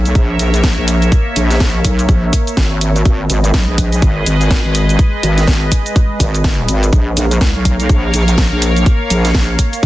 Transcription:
Already playing: B1 A#3 A#4 C#5 E5
0.05 closed hi-hat, cabasa
0.15 A#1, kick, closed hi-hat, cabasa
0.39 A#1, open hi-hat, cabasa
0.54 closed hi-hat, cabasa
0.64 kick, snare, closed hi-hat, cabasa
0.78 A#1
0.88 open hi-hat, cabasa
1.02 closed hi-hat, cabasa
1.12 kick, closed hi-hat, cabasa
1.36 A#1, open hi-hat, cabasa
1.51 snare, closed hi-hat, cabasa
1.60 kick, snare, cabasa
1.85 B1, kick, open hi-hat, cabasa
1.99 closed hi-hat, cabasa
2.09 A#1, kick, closed hi-hat, cabasa
2.33 kick, open hi-hat, cabasa
2.47 closed hi-hat, cabasa
2.57 G#1, kick, snare, closed hi-hat, cabasa
2.81 open hi-hat, cabasa
2.96 closed hi-hat, cabasa
3.05 G#1 G#3 G#4 B4 D#5, kick, closed hi-hat, cabasa
3.30 G#1, open hi-hat, cabasa
3.44 closed hi-hat, cabasa
3.54 B1, kick, snare, cabasa
3.68 A#1
3.78 kick, open hi-hat, cabasa
3.92 closed hi-hat, cabasa
4.02 G#1, kick, closed hi-hat, cabasa
4.26 G#1, open hi-hat, cabasa
4.41 closed hi-hat, cabasa
4.51 kick, snare, closed hi-hat, cabasa
4.65 G#1
4.75 open hi-hat, cabasa
4.89 closed hi-hat, cabasa
4.99 kick, closed hi-hat, cabasa
5.23 G#1, open hi-hat, cabasa
5.38 snare, closed hi-hat, cabasa
5.47 kick, snare, cabasa
5.72 kick, open hi-hat, cabasa
5.86 closed hi-hat, cabasa
5.96 kick, closed hi-hat, cabasa
6.20 G#1, kick, open hi-hat, cabasa
6.34 closed hi-hat, cabasa
6.44 kick, snare, closed hi-hat, cabasa
6.68 G#1, open hi-hat, cabasa
6.83 closed hi-hat, cabasa
6.92 A#1 A#3 A#4 C#5 F5, kick, closed hi-hat, cabasa
7.17 A#1, open hi-hat, cabasa
7.31 closed hi-hat, cabasa
7.41 C#2, kick, snare, cabasa
7.55 B1
7.65 kick, open hi-hat, cabasa
7.80 closed hi-hat, cabasa
7.89 A#1, kick, closed hi-hat, cabasa
8.14 A#1, open hi-hat, cabasa
8.28 closed hi-hat, cabasa
8.38 kick, snare, closed hi-hat, cabasa
8.52 A#1
8.62 open hi-hat, cabasa
8.76 closed hi-hat, cabasa
8.86 kick, closed hi-hat, cabasa
9.10 A#1, open hi-hat, cabasa
9.25 snare, closed hi-hat, cabasa
9.35 kick, snare, closed hi-hat, cabasa
9.59 kick, open hi-hat, cabasa
9.73 closed hi-hat, cabasa

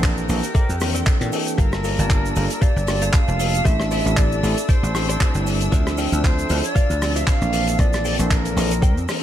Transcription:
Already playing: A#1 E3 A#3 C4 D4 G4 A4 G5
0.03 A#4, kick, clap, closed hi-hat, cabasa, shaker
0.17 shaker
0.29 A#1 E3 A#3 C4 D4 A4, muted clean electric guitar stroke, open hi-hat, cabasa
0.43 closed hi-hat, cabasa, shaker
0.54 A4 C5 D5 E5, kick, closed hi-hat, cabasa, shaker
0.69 F2, shaker
0.80 E3 A#3 C4 D4, cross-stick, open hi-hat, cabasa
0.94 A4 C5 D5 G5, closed hi-hat, cabasa, shaker
1.06 kick, clap, closed hi-hat, cabasa, shaker
1.21 A#2 E3 A#3 C4 D4 A4, closed hi-hat, shaker
1.32 E3 A#3 C4 D4 A4, open hi-hat, cabasa
1.47 closed hi-hat, cabasa, shaker
1.58 G1 A#3 D4 F4 G4 A4 A#4 F5 A5 E6, kick, closed hi-hat, cabasa, shaker
1.72 cross-stick, shaker
1.84 G4 A4 A#4 F5, open hi-hat, cabasa
1.99 G1 G3 A#3 D4 F4 A5, closed hi-hat, cabasa, shaker
2.10 kick, clap, closed hi-hat, cabasa, shaker
2.26 shaker
2.36 G1 G3 A#3 D4 F4 A4, muted clean electric guitar stroke, open hi-hat, cabasa
2.49 closed hi-hat, cabasa, shaker
2.61 G4 A4 A#4 D5 F5, muted slap bass stroke, kick, closed hi-hat, cabasa, shaker
2.76 G1, shaker
2.87 G3 A#3 D4 F4 G4, cross-stick, open hi-hat, cabasa
3.02 G4 A4 A#4 F5, closed hi-hat, cabasa, shaker
3.13 F5, kick, clap, closed hi-hat, cabasa, shaker
3.28 F1 G3 A#3 D4 F4 A5, shaker
3.40 open hi-hat, cabasa
3.54 closed hi-hat, cabasa, shaker
3.65 A1 G3 A3 C4 E4 G4 A4 C5 E5, kick, closed hi-hat, cabasa, shaker
3.80 cross-stick, shaker
3.91 G4 A4 C5 D5 E5, open hi-hat, cabasa
4.05 A1 G3 A3 C4 E4 A4, closed hi-hat, cabasa, shaker
4.17 D5, kick, clap, closed hi-hat, cabasa, shaker
4.32 shaker
4.43 A1 G3 A3 C4 E4 A4, muted clean electric guitar stroke, open hi-hat, cabasa
4.58 closed hi-hat, cabasa, shaker
4.69 G4 A4 C5 D5, kick, closed hi-hat, cabasa, shaker
4.83 A1, shaker
4.94 G3 A3 C4 E4 G4, cross-stick, open hi-hat, cabasa
5.09 G4 A4 C5 D5, closed hi-hat, cabasa, shaker
5.21 kick, clap, closed hi-hat, cabasa, shaker
5.34 G1 G3 A3 C4 E4 A4, shaker
5.47 open hi-hat, cabasa
5.60 closed hi-hat, cabasa, shaker
5.72 D2 F3 C4 D4 F4 A4 C5 D5 E5, kick, closed hi-hat, cabasa, shaker
5.87 cross-stick, shaker
5.98 F4 C5 D5 G5, open hi-hat, cabasa
6.12 D2 F3 C4 D4 A4 E5, closed hi-hat, cabasa, shaker
6.24 C5, kick, clap, closed hi-hat, cabasa, shaker
6.39 shaker
6.49 D2 F3 C4 D4 E4 A4, muted clean electric guitar stroke, open hi-hat, cabasa
6.64 D5, closed hi-hat, cabasa, shaker
6.75 F4 C5 D5 F5, muted slap bass stroke, kick, closed hi-hat, cabasa, shaker
6.90 D2, shaker
7.01 F3 C4 D4 G4, cross-stick, open hi-hat, cabasa
7.15 F4 C5 D5 E5 F5, closed hi-hat, cabasa, shaker
7.27 F5, kick, clap, closed hi-hat, cabasa, shaker
7.42 A#1 E3 A#3 C4 D4 A4, shaker
7.53 A4 C5 D5 E5, open hi-hat, cabasa
7.67 closed hi-hat, cabasa, shaker
7.78 A#1 E3 A#3 C4 D4 A4 D5, kick, closed hi-hat, cabasa, shaker
7.93 cross-stick, closed hi-hat, shaker
8.05 A4 C5 D5 G5, open hi-hat, cabasa
8.19 A#1 E3 A#3 C4 D4 A4 C5, closed hi-hat, cabasa, shaker
8.30 A#4, kick, clap, closed hi-hat, cabasa, shaker
8.45 closed hi-hat, shaker
8.56 A#1 E3 A#3 C4 D4 A4, muted clean electric guitar stroke, open hi-hat, cabasa
8.71 closed hi-hat, cabasa, shaker
8.82 A4 C5 D5 G5, kick, closed hi-hat, cabasa, shaker
8.97 F2, shaker
9.08 E3 A#3 C4 D4, cross-stick, open hi-hat, cabasa

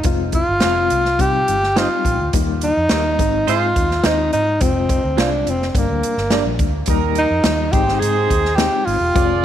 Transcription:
0.03 F1 G#3 C4 F4, kick, closed hi-hat
0.32 F4, kick, closed hi-hat
0.49 G1
0.60 F1 G#3 C4 F4 G#4 C5, snare, closed hi-hat
0.64 F5
0.90 C2, closed hi-hat
1.05 snare
1.18 C3 G3 C4 D#4 G4, kick, closed hi-hat
1.48 G1, closed hi-hat
1.63 snare
1.76 G3 C4 D#4 F4 G4 C5 D#5, snare, closed hi-hat
2.05 A#1, kick, closed hi-hat
2.20 D2
2.33 D#2 G3 A#3 D#4, kick, closed hi-hat
2.61 D#4, closed hi-hat
2.77 F2
2.89 D#2 G3 A#3 D#4 G4 A#4 D#5, snare, closed hi-hat
3.19 G#1 G#3 C4 D#4, kick, closed hi-hat
3.47 G#2 D#4 F4 G#4 C5, closed hi-hat
3.76 D#2, kick, closed hi-hat
3.91 snare
4.04 D#2 G#3 C4 D#4 G#4 C5 D#5, snare, closed hi-hat
4.33 G#2 D#4, closed hi-hat
4.60 F1 G#3 C4 F4, kick, closed hi-hat
4.89 kick, closed hi-hat
5.04 D2
5.17 C2 G#3 C4 D4 F4 G#4 C5 F5, snare, closed hi-hat
5.46 F1 C4, closed hi-hat
5.62 snare
5.69 C4
5.74 G1 G3 A#3 D4, kick, closed hi-hat
5.88 D2
6.03 closed hi-hat
6.17 G1, snare
6.30 G3 A#3 D4 G4 A#4 D5, snare, closed hi-hat
6.45 A#1
6.59 D2, kick, closed hi-hat
6.86 D#2 G3 A#3 D#4 G4 A#4, kick, closed hi-hat
7.15 D#4, closed hi-hat
7.31 F2
7.44 D#2 G3 A#3 D#4, snare, closed hi-hat
7.72 G#1 G#3 C4 D#4 G4 G#4 C5, kick, closed hi-hat
7.88 snare
7.95 G4 G#4
8.01 G#2, closed hi-hat
8.30 D#2, kick, closed hi-hat
8.45 snare
8.55 G#3 C4 G4, snare, closed hi-hat
8.59 D#4
8.86 G#1 F4, open hi-hat
9.01 E1
9.14 F1 G#3 C4 F4 G#4 D5, kick, closed hi-hat

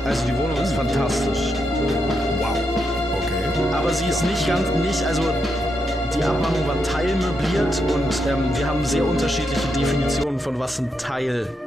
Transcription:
Already playing: A#1 C#3 A#3 C#4 G#4 C#5 F5
0.10 snare
0.21 closed hi-hat
0.56 closed hi-hat
0.85 C#3, closed hi-hat
0.89 A#3
0.93 G#4
1.09 snare
1.21 closed hi-hat
1.55 closed hi-hat
1.71 C#3, closed hi-hat
1.76 A#3
1.80 G#4
1.88 closed hi-hat
2.09 snare
2.21 closed hi-hat
2.41 closed hi-hat
2.55 closed hi-hat
2.76 snare
2.88 closed hi-hat
3.22 A#1, closed hi-hat
3.54 D#3 C#4, closed hi-hat
3.59 F#4
3.88 closed hi-hat
4.08 closed hi-hat
4.22 snare, closed hi-hat
4.39 D#3
4.43 C#4
4.47 F#4
4.56 closed hi-hat
4.89 closed hi-hat
5.08 closed hi-hat
5.21 closed hi-hat
5.43 snare
5.55 closed hi-hat
5.87 closed hi-hat
6.18 D#3, closed hi-hat
6.23 C#4
6.27 F#4
6.42 snare
6.55 closed hi-hat
6.89 closed hi-hat
7.08 closed hi-hat
7.21 closed hi-hat
7.43 snare
7.54 D#3 C#4, closed hi-hat
7.59 F#4
7.74 closed hi-hat
7.88 closed hi-hat
8.10 snare
8.21 closed hi-hat
8.55 A#1 F5, closed hi-hat
8.87 C#3 A#3, closed hi-hat
8.91 G#4
9.21 closed hi-hat
9.40 closed hi-hat
9.54 snare, closed hi-hat
9.72 C#3
9.76 A#3
9.81 G#4
9.88 closed hi-hat

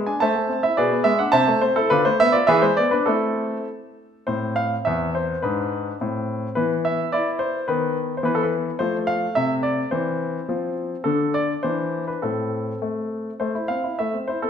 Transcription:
0.06 D4 G#5
0.20 A3 C5 E5 A5
0.36 A3
0.49 C4
0.63 E4 E5
0.77 B2 G#4 B4 D5
0.92 B3
1.04 G#3 E5
1.19 D4 F#5
1.32 C3 C5 E5 A5
1.48 A3
1.61 C4 C5
1.76 E4 A4
1.90 D3 D4 F4 B4
2.05 A3 C5
2.20 B3 E5
2.32 F4 D5
2.47 E3 G#4 B4 E5
2.62 G#3 C5
2.77 B3 D5
2.91 D4 B4
3.06 A3 C4 E4 A4
4.27 A2 C4 C5
4.56 F5
4.85 E2 E5
5.15 C5
5.42 G#2 D4 B4
6.01 A2 C4
6.55 E3 B3 B4
6.85 E5
7.12 E4 D5
7.39 C5
7.68 D#3 B3 B4
8.17 C5
8.23 E3 B3 B4
8.35 A4
8.43 B4
8.79 F3 A3 C5
9.07 F5
9.35 C3 E5
9.63 D5
9.91 E3 C4 C5
10.48 F3 C4
11.04 D3 D4 A4
11.34 D5
11.63 E3 D4 C5
12.08 B4
12.22 A2 C4 A4
12.82 A3
13.40 A3 C5
13.55 E4
13.68 C4 F5
13.84 E4
13.99 A3 E5
14.14 C4
14.28 E4 C5
14.42 C4 A4

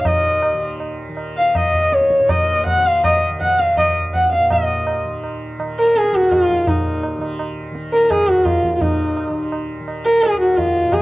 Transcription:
Already playing: D#2 D#3
0.00 A#2
0.05 D#5, tabla na, tabla ge
0.42 tabla na
0.53 D#3
0.80 tabla na
1.09 D#3
1.17 tabla na
1.37 F5
1.49 F5
1.55 D#5, tabla na, tabla ge
1.65 D#2
1.74 tabla ge
1.92 C#5, tabla te
2.01 tabla te
2.10 tabla ke
2.19 A#2, tabla te
2.29 D#5, tabla na, tabla ge
2.66 F#5, tabla tin, tabla ge
2.75 D#3
2.85 F5, tabla te
3.04 D#5, tabla na, tabla ge
3.30 D#3
3.41 F#5, tabla tin, tabla ge
3.59 F5, tabla te
3.77 D#5, tabla na, tabla ge
3.85 D#2
4.14 F#5, tabla tin, tabla ge
4.32 F5, tabla te
4.39 A#2
4.50 A#2 D#5, tabla na, tabla ge
4.87 tabla na
5.04 D#3
5.24 tabla na
5.58 D#3, tabla na
5.80 A#4
5.96 G#4, tabla te
6.04 tabla te
6.12 D#2 F#4, tabla ke
6.22 tabla te
6.31 F4, tabla na, tabla ge
6.49 tabla ge
6.65 A#2 D#4, tabla na, tabla ge
7.03 tabla na
7.18 D#3, tabla na
7.39 tabla na
7.71 D#3, tabla te
7.93 A#4, tabla te
8.05 A#4
8.11 G#4, tabla na, tabla ge
8.24 D#2
8.28 F#4, tabla te
8.46 F4, tabla na, tabla ge
8.64 tabla ge
8.75 A#2 F4
8.81 D#4, tabla na, tabla ge
9.17 tabla na
9.30 D#3
9.52 tabla na
9.80 D#3
9.88 tabla na
10.05 A#4
10.23 G#4, tabla tin
10.33 D#2
10.41 F#4
10.57 F4, tabla tin, tabla ge
10.84 A#2
10.92 G#4, tabla na, tabla ge

